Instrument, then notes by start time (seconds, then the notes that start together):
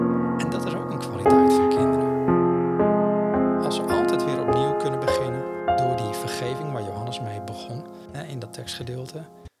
upright piano
Already playing: F1 F2 F3 A#3 C#4 D#4 C5
1.26 F2 G#4
1.76 C3
2.28 F3
2.79 G#3
3.34 C4
3.90 F4
4.48 G#4
5.08 C5
5.68 F5